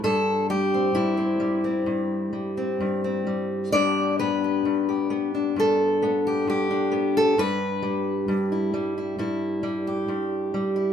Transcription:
0.04 0.94 G2 medium
0.04 0.49 A4 medium
0.50 1.39 G3 medium
0.50 1.86 G4 medium
0.74 1.16 C4 soft
0.95 1.86 G2 medium
0.95 3.73 E4 medium
1.17 1.63 C4 soft
1.40 2.32 G3 medium
1.64 2.56 C4 soft
1.86 2.80 G2 medium
2.33 3.26 G3 soft
2.57 3.03 C4 soft
2.80 3.73 G2 medium
3.04 3.68 C4 soft
3.27 3.74 G3 soft
3.72 4.65 G2 medium
3.72 4.20 B3 soft
3.72 5.33 D4 soft
3.72 4.44 G4 soft
3.72 4.19 D5 loud
4.19 5.10 B3 medium
4.19 6.03 B4 medium
4.44 4.88 G4 soft
4.65 5.56 G2 medium
4.89 5.59 G4 soft
5.10 6.01 B3 medium
5.35 6.69 D4 soft
5.56 6.46 G2 medium
5.56 7.16 A4 medium
6.02 6.90 B3 soft
6.27 6.48 G4 medium
6.47 7.37 G2 medium
6.47 7.39 G4 medium
6.71 7.33 D4 soft
6.92 7.32 B3 soft
7.17 7.39 A4 medium
7.38 8.27 G2 medium
7.38 9.87 B4 medium
7.82 8.72 G3 medium
8.28 9.17 G2 medium
8.52 8.97 E4 soft
8.74 9.62 G3 medium
8.98 9.19 E4 soft
9.19 10.07 G2 medium
9.19 10.75 E4 soft
9.63 10.53 G3 medium
9.87 10.93 G4 soft
10.08 10.93 G2 medium
10.54 10.93 G3 medium
10.76 10.93 E4 soft

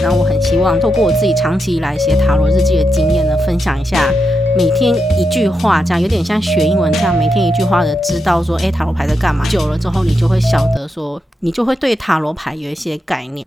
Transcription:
0.00 0.42 C#5 medium
0.10 1.05 G#1 medium
0.10 open hi-hat soft
0.44 0.92 C#5 medium
0.44 kick medium
0.44 ride medium
0.94 1.42 D#5 medium
0.94 open hi-hat soft
1.09 2.06 B1 medium
1.09 open hi-hat soft
1.60 closed hi-hat soft
1.96 2.41 C#5 medium
2.09 3.05 C2 medium
2.09 open hi-hat soft
2.46 2.92 C#5 medium
2.59 closed hi-hat soft
2.94 3.42 D#5 medium
2.94 open hi-hat soft
3.09 4.05 B1 medium
3.09 open hi-hat soft
3.60 closed hi-hat soft
3.94 4.42 C#5 medium
3.94 snare medium
3.94 ride medium
4.09 5.05 A#1 medium
4.46 4.91 C#5 medium
4.59 closed hi-hat soft
4.94 5.42 D#5 medium
4.94 open hi-hat soft
5.10 6.05 F2 medium
5.10 open hi-hat soft
5.59 closed hi-hat soft
5.94 open hi-hat soft
6.09 7.05 F2 medium
6.09 open hi-hat soft
6.47 6.92 D#5 medium
6.60 closed hi-hat soft
6.93 snare medium
6.93 ride medium
6.98 7.57 F5 medium
7.10 7.90 A#1 medium
7.60 8.07 D5 medium
7.60 closed hi-hat soft
7.93 muted upright bass stroke soft
8.09 9.05 D#2 medium
8.09 open hi-hat soft
8.59 closed hi-hat soft
9.08 9.89 A#1 medium
9.08 open hi-hat soft
9.43 snare soft
9.59 closed hi-hat soft
9.93 10.07 G#1 medium
9.93 open hi-hat soft
10.08 10.77 A#1 medium
10.08 open hi-hat soft
10.44 10.77 E5 medium
10.58 closed hi-hat soft

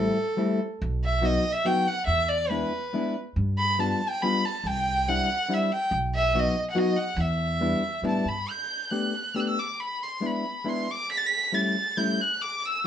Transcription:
0.00 0.17 G3 medium
0.00 0.17 A3 soft
0.00 0.17 C4 soft
0.00 0.17 E4 soft
0.00 0.57 A4 medium
0.37 0.59 G3 medium
0.37 0.59 A3 soft
0.37 0.59 C4 medium
0.37 0.59 E4 medium
0.82 1.36 B1 loud
1.04 1.27 E5 medium
1.21 1.43 F#3 soft
1.21 1.44 B3 soft
1.21 1.44 D#4 medium
1.21 1.44 F#4 medium
1.21 1.54 D#5 medium
1.52 1.67 E5 medium
1.65 1.86 F#3 medium
1.65 1.86 B3 medium
1.65 1.87 D#4 medium
1.65 1.87 F#4 medium
1.65 1.89 G5 medium
1.88 2.06 F#5 medium
2.07 2.62 E2 medium
2.07 2.30 E5 medium
2.29 2.51 D5 medium
2.50 2.71 G#3 medium
2.50 2.71 B3 soft
2.50 2.71 D4 soft
2.50 2.72 E4 medium
2.50 3.14 B4 medium
2.93 3.15 G#3 medium
2.93 3.15 B3 soft
2.93 3.15 D4 medium
2.93 3.15 E4 medium
3.36 3.92 G2 medium
3.58 3.82 B5 medium
3.79 4.00 G3 soft
3.79 4.00 B3 soft
3.79 4.00 D4 soft
3.79 4.01 F4 soft
3.79 4.11 A5 medium
4.09 4.24 G5 medium
4.22 4.43 G3 medium
4.22 4.44 B3 medium
4.22 4.44 D4 soft
4.22 4.44 F4 medium
4.22 4.47 B5 medium
4.45 4.68 A5 medium
4.64 5.19 C2 medium
4.64 5.10 G5 medium
5.08 5.28 G3 medium
5.08 5.29 C4 soft
5.08 5.28 D4 soft
5.08 5.29 E4 medium
5.08 5.55 F#5 medium
5.49 5.70 G3 medium
5.49 5.70 C4 soft
5.49 5.69 D4 medium
5.49 5.70 E4 medium
5.54 5.73 E5 medium
5.72 5.92 G5 medium
5.91 6.46 B1 loud
6.15 6.41 E5 medium
6.35 6.55 F#3 medium
6.35 6.55 B3 medium
6.35 6.55 D#4 soft
6.35 6.55 F#4 medium
6.39 6.64 D#5 medium
6.70 6.80 F#5 medium
6.75 6.96 F#3 medium
6.75 6.96 B3 medium
6.75 6.96 D#4 medium
6.75 6.96 F#4 medium
6.75 6.99 D#5 medium
6.97 7.21 F#5 medium
7.16 7.73 E2 loud
7.16 8.05 E5 medium
7.61 7.82 G3 soft
7.61 7.82 B3 soft
7.61 7.82 D4 medium
7.61 7.82 E4 medium
8.02 8.22 A2 medium
8.02 8.25 G3 medium
8.02 8.25 B3 medium
8.02 8.25 D4 medium
8.02 8.26 E4 medium
8.07 8.30 A5 medium
8.25 8.45 G2 medium
8.25 8.51 B5 medium
8.50 8.92 G6 medium
8.91 9.13 A3 soft
8.91 9.13 B3 soft
8.91 9.13 D4 soft
8.91 9.13 G4 soft
8.91 9.37 F#6 medium
9.34 9.57 A3 soft
9.34 9.57 B3 soft
9.34 9.57 D4 soft
9.34 9.57 G4 medium
9.34 9.41 E6 medium
9.40 9.49 F#6 soft
9.47 9.61 E6 medium
9.59 9.82 D6 medium
9.80 10.05 B5 medium
10.03 10.28 C6 medium
10.21 10.44 G#3 medium
10.21 10.44 B3 soft
10.21 10.44 D4 soft
10.21 10.45 E4 soft
10.26 10.70 B5 medium
10.64 10.87 G#3 medium
10.64 10.88 B3 soft
10.64 10.88 D4 soft
10.64 10.88 E4 medium
10.68 10.92 C6 medium
10.91 11.11 D6 medium
11.11 11.19 B6 medium
11.17 11.28 A6 medium
11.26 11.56 B6 medium
11.52 11.75 G3 medium
11.52 11.75 A3 soft
11.52 11.75 C#4 soft
11.52 11.75 E4 soft
11.52 11.99 A6 medium
11.97 12.19 G3 soft
11.97 12.19 A3 soft
11.97 12.19 C#4 medium
11.97 12.19 E4 medium
11.97 12.23 G6 medium
12.21 12.43 F#6 medium
12.42 12.67 D6 medium
12.66 12.87 E6 medium

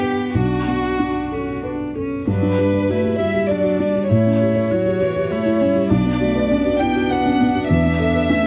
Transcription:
0.00 0.31 G2 medium
0.00 0.37 B3 medium
0.00 0.38 B3 soft
0.00 0.38 D4 soft
0.00 0.35 G4 medium
0.00 0.38 B4 soft
0.35 2.24 B1 soft
0.35 0.94 D4 soft
0.35 1.64 F#4 medium
0.67 1.19 B3 soft
1.00 1.51 D4 soft
1.00 1.34 D4 soft
1.32 1.64 C#4 soft
1.32 1.83 A4 soft
1.63 1.96 D4 soft
1.63 2.15 B4 soft
1.95 2.28 C#4 soft
1.95 2.28 A4 soft
2.27 4.07 G2 soft
2.27 2.62 F#3 soft
2.27 2.92 D4 soft
2.27 3.16 B4 medium
2.42 2.68 D4 soft
2.58 2.90 G3 soft
2.58 2.83 G4 soft
2.73 2.98 D5 soft
2.89 3.20 A3 soft
2.89 3.52 E4 soft
2.89 3.14 F#4 soft
3.04 3.29 G4 soft
3.19 3.52 G3 soft
3.19 3.35 F#4 soft
3.19 3.50 E5 medium
3.34 3.59 G4 soft
3.49 3.81 F#3 soft
3.49 4.11 D4 soft
3.49 3.74 D5 soft
3.49 4.11 D5 medium
3.64 3.89 F#4 soft
3.80 4.12 G3 soft
3.80 4.04 D4 soft
3.95 4.11 G4 soft
4.10 5.87 A2 medium
4.10 4.73 A3 soft
4.10 4.73 E4 soft
4.10 5.87 C#5 medium
4.26 4.51 C#4 soft
4.41 4.65 G4 soft
4.55 4.80 C#5 soft
4.71 5.03 F#3 soft
4.71 4.95 E4 soft
4.71 5.33 F#4 soft
4.86 5.10 G4 soft
5.01 5.33 E3 soft
5.01 5.16 F#4 soft
5.16 5.41 G4 soft
5.31 5.63 A3 soft
5.31 5.92 E4 soft
5.31 5.55 C#5 soft
5.46 5.70 E4 soft
5.61 5.92 G3 medium
5.61 5.85 C#4 soft
5.76 5.91 G4 soft
5.91 7.65 B1 medium
5.91 6.23 F#3 soft
5.91 6.50 D4 medium
5.91 6.79 D5 medium
6.05 6.30 B3 soft
6.20 6.52 A3 soft
6.20 6.45 F#4 soft
6.36 6.60 B4 soft
6.51 6.80 B3 soft
6.51 6.75 C#4 soft
6.51 8.31 D4 medium
6.66 6.90 F#4 soft
6.80 8.26 B3 soft
6.80 6.95 E4 soft
6.80 7.10 G5 medium
6.96 7.19 F#4 soft
7.09 7.34 B4 soft
7.09 7.69 F#5 medium
7.26 7.49 C#4 soft
7.40 7.64 B3 soft
7.55 7.70 F#4 soft
7.68 8.46 E2 medium
7.68 8.46 E5 medium
7.85 8.09 B3 soft
7.99 8.23 A4 soft
8.15 8.38 B4 soft
8.30 8.46 A3 soft
8.30 8.46 C#4 medium
8.30 8.46 D4 soft

